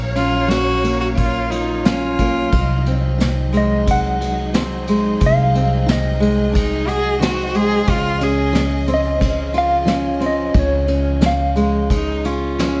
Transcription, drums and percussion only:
0, 0, Header, 1, 2, 480
1, 0, Start_track
1, 0, Tempo, 671141
1, 1807, Time_signature, 4, 2, 24, 8
1, 9155, End_track
2, 0, Start_track
2, 0, Title_t, "Drums"
2, 115, Note_on_c, 9, 51, 54
2, 186, Note_off_c, 9, 51, 0
2, 359, Note_on_c, 9, 51, 68
2, 365, Note_on_c, 9, 38, 94
2, 431, Note_off_c, 9, 51, 0
2, 436, Note_off_c, 9, 38, 0
2, 603, Note_on_c, 9, 51, 52
2, 675, Note_off_c, 9, 51, 0
2, 841, Note_on_c, 9, 36, 77
2, 841, Note_on_c, 9, 51, 69
2, 912, Note_off_c, 9, 36, 0
2, 913, Note_off_c, 9, 51, 0
2, 1084, Note_on_c, 9, 51, 55
2, 1155, Note_off_c, 9, 51, 0
2, 1323, Note_on_c, 9, 51, 74
2, 1329, Note_on_c, 9, 38, 95
2, 1395, Note_off_c, 9, 51, 0
2, 1400, Note_off_c, 9, 38, 0
2, 1565, Note_on_c, 9, 51, 57
2, 1566, Note_on_c, 9, 36, 67
2, 1636, Note_off_c, 9, 51, 0
2, 1638, Note_off_c, 9, 36, 0
2, 1805, Note_on_c, 9, 51, 62
2, 1806, Note_on_c, 9, 36, 85
2, 1876, Note_off_c, 9, 51, 0
2, 1878, Note_off_c, 9, 36, 0
2, 2046, Note_on_c, 9, 51, 53
2, 2117, Note_off_c, 9, 51, 0
2, 2289, Note_on_c, 9, 51, 64
2, 2295, Note_on_c, 9, 38, 89
2, 2361, Note_off_c, 9, 51, 0
2, 2366, Note_off_c, 9, 38, 0
2, 2528, Note_on_c, 9, 51, 49
2, 2599, Note_off_c, 9, 51, 0
2, 2770, Note_on_c, 9, 51, 66
2, 2771, Note_on_c, 9, 36, 72
2, 2841, Note_off_c, 9, 51, 0
2, 2843, Note_off_c, 9, 36, 0
2, 3013, Note_on_c, 9, 51, 49
2, 3085, Note_off_c, 9, 51, 0
2, 3245, Note_on_c, 9, 51, 68
2, 3251, Note_on_c, 9, 38, 93
2, 3317, Note_off_c, 9, 51, 0
2, 3322, Note_off_c, 9, 38, 0
2, 3486, Note_on_c, 9, 51, 52
2, 3557, Note_off_c, 9, 51, 0
2, 3724, Note_on_c, 9, 51, 61
2, 3728, Note_on_c, 9, 36, 80
2, 3795, Note_off_c, 9, 51, 0
2, 3799, Note_off_c, 9, 36, 0
2, 3970, Note_on_c, 9, 51, 50
2, 4042, Note_off_c, 9, 51, 0
2, 4206, Note_on_c, 9, 51, 72
2, 4212, Note_on_c, 9, 38, 82
2, 4278, Note_off_c, 9, 51, 0
2, 4283, Note_off_c, 9, 38, 0
2, 4448, Note_on_c, 9, 51, 51
2, 4520, Note_off_c, 9, 51, 0
2, 4686, Note_on_c, 9, 36, 82
2, 4689, Note_on_c, 9, 51, 69
2, 4758, Note_off_c, 9, 36, 0
2, 4761, Note_off_c, 9, 51, 0
2, 4924, Note_on_c, 9, 51, 56
2, 4995, Note_off_c, 9, 51, 0
2, 5164, Note_on_c, 9, 51, 77
2, 5170, Note_on_c, 9, 38, 97
2, 5236, Note_off_c, 9, 51, 0
2, 5241, Note_off_c, 9, 38, 0
2, 5397, Note_on_c, 9, 51, 52
2, 5468, Note_off_c, 9, 51, 0
2, 5633, Note_on_c, 9, 51, 73
2, 5634, Note_on_c, 9, 36, 96
2, 5704, Note_off_c, 9, 51, 0
2, 5706, Note_off_c, 9, 36, 0
2, 5871, Note_on_c, 9, 51, 53
2, 5942, Note_off_c, 9, 51, 0
2, 6110, Note_on_c, 9, 51, 68
2, 6116, Note_on_c, 9, 38, 92
2, 6182, Note_off_c, 9, 51, 0
2, 6188, Note_off_c, 9, 38, 0
2, 6348, Note_on_c, 9, 51, 56
2, 6420, Note_off_c, 9, 51, 0
2, 6588, Note_on_c, 9, 36, 75
2, 6591, Note_on_c, 9, 51, 70
2, 6659, Note_off_c, 9, 36, 0
2, 6662, Note_off_c, 9, 51, 0
2, 6824, Note_on_c, 9, 51, 51
2, 6895, Note_off_c, 9, 51, 0
2, 7060, Note_on_c, 9, 51, 64
2, 7066, Note_on_c, 9, 38, 96
2, 7131, Note_off_c, 9, 51, 0
2, 7137, Note_off_c, 9, 38, 0
2, 7303, Note_on_c, 9, 51, 50
2, 7375, Note_off_c, 9, 51, 0
2, 7541, Note_on_c, 9, 36, 88
2, 7541, Note_on_c, 9, 51, 58
2, 7612, Note_off_c, 9, 51, 0
2, 7613, Note_off_c, 9, 36, 0
2, 7780, Note_on_c, 9, 51, 50
2, 7852, Note_off_c, 9, 51, 0
2, 8019, Note_on_c, 9, 51, 63
2, 8025, Note_on_c, 9, 38, 91
2, 8091, Note_off_c, 9, 51, 0
2, 8096, Note_off_c, 9, 38, 0
2, 8270, Note_on_c, 9, 51, 55
2, 8342, Note_off_c, 9, 51, 0
2, 8512, Note_on_c, 9, 36, 74
2, 8515, Note_on_c, 9, 51, 77
2, 8583, Note_off_c, 9, 36, 0
2, 8586, Note_off_c, 9, 51, 0
2, 8758, Note_on_c, 9, 51, 53
2, 8829, Note_off_c, 9, 51, 0
2, 9005, Note_on_c, 9, 51, 72
2, 9011, Note_on_c, 9, 38, 96
2, 9077, Note_off_c, 9, 51, 0
2, 9082, Note_off_c, 9, 38, 0
2, 9155, End_track
0, 0, End_of_file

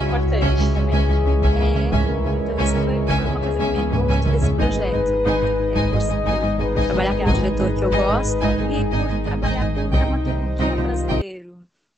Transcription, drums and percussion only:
0, 0, Header, 1, 2, 480
1, 0, Start_track
1, 0, Tempo, 666667
1, 1385, Time_signature, 4, 2, 24, 8
1, 8076, End_track
2, 0, Start_track
2, 0, Title_t, "Taiko and cinematic ensemble drums"
2, 308, Note_on_c, 9, 41, 73
2, 380, Note_off_c, 9, 41, 0
2, 1029, Note_on_c, 9, 41, 76
2, 1101, Note_off_c, 9, 41, 0
2, 1384, Note_on_c, 9, 41, 103
2, 1456, Note_off_c, 9, 41, 0
2, 2227, Note_on_c, 9, 41, 75
2, 2299, Note_off_c, 9, 41, 0
2, 2827, Note_on_c, 9, 45, 92
2, 2899, Note_off_c, 9, 45, 0
2, 2947, Note_on_c, 9, 45, 78
2, 3019, Note_off_c, 9, 45, 0
2, 3067, Note_on_c, 9, 45, 97
2, 3139, Note_off_c, 9, 45, 0
2, 3184, Note_on_c, 9, 43, 96
2, 3256, Note_off_c, 9, 43, 0
2, 3306, Note_on_c, 9, 41, 93
2, 3378, Note_off_c, 9, 41, 0
2, 4145, Note_on_c, 9, 41, 79
2, 4217, Note_off_c, 9, 41, 0
2, 4869, Note_on_c, 9, 41, 79
2, 4941, Note_off_c, 9, 41, 0
2, 5231, Note_on_c, 9, 41, 105
2, 5303, Note_off_c, 9, 41, 0
2, 6070, Note_on_c, 9, 41, 72
2, 6142, Note_off_c, 9, 41, 0
2, 6789, Note_on_c, 9, 41, 77
2, 6861, Note_off_c, 9, 41, 0
2, 7148, Note_on_c, 9, 41, 89
2, 7220, Note_off_c, 9, 41, 0
2, 7988, Note_on_c, 9, 41, 69
2, 8060, Note_off_c, 9, 41, 0
2, 8076, End_track
0, 0, End_of_file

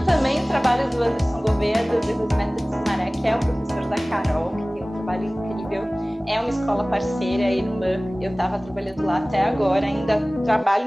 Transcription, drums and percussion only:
0, 0, Header, 1, 2, 480
1, 0, Start_track
1, 0, Tempo, 555556
1, 71, Time_signature, 4, 2, 24, 8
1, 9188, End_track
2, 0, Start_track
2, 0, Title_t, "Drums"
2, 72, Note_on_c, 9, 54, 41
2, 74, Note_on_c, 9, 36, 96
2, 76, Note_on_c, 9, 42, 81
2, 76, Note_on_c, 9, 49, 89
2, 158, Note_off_c, 9, 54, 0
2, 160, Note_off_c, 9, 36, 0
2, 162, Note_off_c, 9, 42, 0
2, 162, Note_off_c, 9, 49, 0
2, 310, Note_on_c, 9, 54, 50
2, 317, Note_on_c, 9, 42, 73
2, 397, Note_off_c, 9, 54, 0
2, 403, Note_off_c, 9, 42, 0
2, 431, Note_on_c, 9, 54, 33
2, 517, Note_off_c, 9, 54, 0
2, 554, Note_on_c, 9, 54, 82
2, 555, Note_on_c, 9, 38, 109
2, 555, Note_on_c, 9, 42, 84
2, 640, Note_off_c, 9, 54, 0
2, 641, Note_off_c, 9, 38, 0
2, 641, Note_off_c, 9, 42, 0
2, 792, Note_on_c, 9, 54, 47
2, 794, Note_on_c, 9, 42, 69
2, 878, Note_off_c, 9, 54, 0
2, 880, Note_off_c, 9, 42, 0
2, 906, Note_on_c, 9, 54, 30
2, 993, Note_off_c, 9, 54, 0
2, 1028, Note_on_c, 9, 54, 50
2, 1032, Note_on_c, 9, 42, 91
2, 1034, Note_on_c, 9, 36, 84
2, 1115, Note_off_c, 9, 54, 0
2, 1118, Note_off_c, 9, 42, 0
2, 1120, Note_off_c, 9, 36, 0
2, 1271, Note_on_c, 9, 36, 89
2, 1271, Note_on_c, 9, 42, 72
2, 1273, Note_on_c, 9, 54, 51
2, 1357, Note_off_c, 9, 36, 0
2, 1357, Note_off_c, 9, 42, 0
2, 1359, Note_off_c, 9, 54, 0
2, 1390, Note_on_c, 9, 54, 28
2, 1476, Note_off_c, 9, 54, 0
2, 1510, Note_on_c, 9, 42, 97
2, 1511, Note_on_c, 9, 38, 95
2, 1511, Note_on_c, 9, 54, 81
2, 1596, Note_off_c, 9, 42, 0
2, 1597, Note_off_c, 9, 38, 0
2, 1598, Note_off_c, 9, 54, 0
2, 1632, Note_on_c, 9, 54, 33
2, 1718, Note_off_c, 9, 54, 0
2, 1748, Note_on_c, 9, 54, 42
2, 1749, Note_on_c, 9, 46, 77
2, 1834, Note_off_c, 9, 54, 0
2, 1835, Note_off_c, 9, 46, 0
2, 1989, Note_on_c, 9, 42, 83
2, 1990, Note_on_c, 9, 54, 41
2, 1991, Note_on_c, 9, 36, 96
2, 2076, Note_off_c, 9, 42, 0
2, 2077, Note_off_c, 9, 54, 0
2, 2078, Note_off_c, 9, 36, 0
2, 2231, Note_on_c, 9, 54, 46
2, 2233, Note_on_c, 9, 42, 70
2, 2318, Note_off_c, 9, 54, 0
2, 2320, Note_off_c, 9, 42, 0
2, 2472, Note_on_c, 9, 38, 110
2, 2472, Note_on_c, 9, 42, 80
2, 2475, Note_on_c, 9, 54, 87
2, 2558, Note_off_c, 9, 38, 0
2, 2558, Note_off_c, 9, 42, 0
2, 2562, Note_off_c, 9, 54, 0
2, 2711, Note_on_c, 9, 42, 71
2, 2715, Note_on_c, 9, 54, 46
2, 2797, Note_off_c, 9, 42, 0
2, 2801, Note_off_c, 9, 54, 0
2, 2827, Note_on_c, 9, 54, 29
2, 2913, Note_off_c, 9, 54, 0
2, 2950, Note_on_c, 9, 54, 48
2, 2951, Note_on_c, 9, 42, 83
2, 2953, Note_on_c, 9, 36, 82
2, 3036, Note_off_c, 9, 54, 0
2, 3038, Note_off_c, 9, 42, 0
2, 3039, Note_off_c, 9, 36, 0
2, 3191, Note_on_c, 9, 42, 72
2, 3193, Note_on_c, 9, 54, 47
2, 3277, Note_off_c, 9, 42, 0
2, 3279, Note_off_c, 9, 54, 0
2, 3310, Note_on_c, 9, 54, 28
2, 3397, Note_off_c, 9, 54, 0
2, 3431, Note_on_c, 9, 42, 95
2, 3431, Note_on_c, 9, 54, 81
2, 3432, Note_on_c, 9, 38, 98
2, 3517, Note_off_c, 9, 42, 0
2, 3518, Note_off_c, 9, 38, 0
2, 3518, Note_off_c, 9, 54, 0
2, 3550, Note_on_c, 9, 54, 32
2, 3637, Note_off_c, 9, 54, 0
2, 3665, Note_on_c, 9, 54, 42
2, 3669, Note_on_c, 9, 46, 77
2, 3670, Note_on_c, 9, 36, 90
2, 3752, Note_off_c, 9, 54, 0
2, 3755, Note_off_c, 9, 46, 0
2, 3756, Note_off_c, 9, 36, 0
2, 9188, End_track
0, 0, End_of_file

